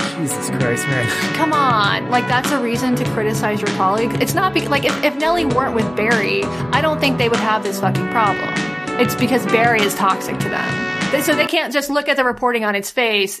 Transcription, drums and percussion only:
0.00 snare, clap, closed hi-hat
0.31 closed hi-hat
0.61 kick, closed hi-hat
0.90 kick, closed hi-hat
1.22 snare, clap, closed hi-hat
1.53 closed hi-hat
1.70 kick
1.84 kick, closed hi-hat
2.14 closed hi-hat
2.30 kick, closed hi-hat
2.45 snare, clap, closed hi-hat
2.74 kick, closed hi-hat
3.05 kick, closed hi-hat
3.35 kick, closed hi-hat
3.67 snare, clap, closed hi-hat
3.98 closed hi-hat
4.15 kick
4.29 kick, closed hi-hat
4.59 closed hi-hat
4.75 kick, closed hi-hat
4.90 snare, clap, closed hi-hat
5.20 closed hi-hat
5.50 kick, closed hi-hat
5.79 kick, closed hi-hat
6.12 snare, clap, closed hi-hat
6.42 closed hi-hat
6.60 kick
6.73 kick, closed hi-hat
7.04 closed hi-hat
7.20 kick, closed hi-hat
7.35 snare, clap, closed hi-hat
7.65 closed hi-hat
7.95 kick, closed hi-hat
8.24 kick, closed hi-hat
8.57 snare, clap, closed hi-hat
8.87 closed hi-hat
9.05 kick
9.18 kick, closed hi-hat
9.49 closed hi-hat
9.64 kick, closed hi-hat
9.80 snare, clap, closed hi-hat
10.10 closed hi-hat
10.40 kick, closed hi-hat
10.69 kick, closed hi-hat
11.02 snare, clap, closed hi-hat
11.32 closed hi-hat

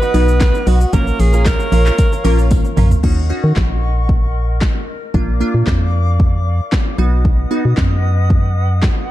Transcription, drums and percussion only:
0.02 shaker
0.14 open hi-hat, tambourine, shaker
0.28 shaker
0.40 kick, snare, clap, closed hi-hat, tambourine, shaker
0.55 shaker
0.67 open hi-hat, tambourine, shaker
0.81 shaker
0.93 kick, closed hi-hat, shaker
1.07 shaker
1.19 open hi-hat, tambourine, shaker
1.33 shaker
1.45 kick, snare, clap, closed hi-hat, tambourine, shaker
1.60 shaker
1.72 open hi-hat, shaker
1.86 clap, shaker
1.98 kick, closed hi-hat, tambourine, shaker
2.13 shaker
2.25 open hi-hat, tambourine, shaker
2.39 shaker
2.51 kick, closed hi-hat, high tom, tambourine, shaker
2.65 shaker
2.77 mid tom, open hi-hat, tambourine, shaker
2.91 floor tom, shaker
3.04 kick, crash
3.56 kick, snare, clap
4.09 kick
4.61 kick, snare, clap
5.14 kick
5.66 kick, snare, clap
6.20 kick
6.72 kick, snare, clap
7.25 kick
7.77 kick, snare, clap
8.30 kick
8.82 kick, snare, clap

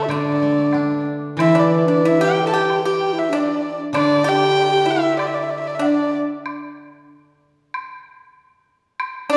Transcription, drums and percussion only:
0.10 high woodblock
0.73 high woodblock, low woodblock
1.39 high woodblock
2.70 high woodblock
3.95 high woodblock
5.19 high woodblock
5.82 low woodblock
6.46 high woodblock
7.74 high woodblock
9.00 high woodblock

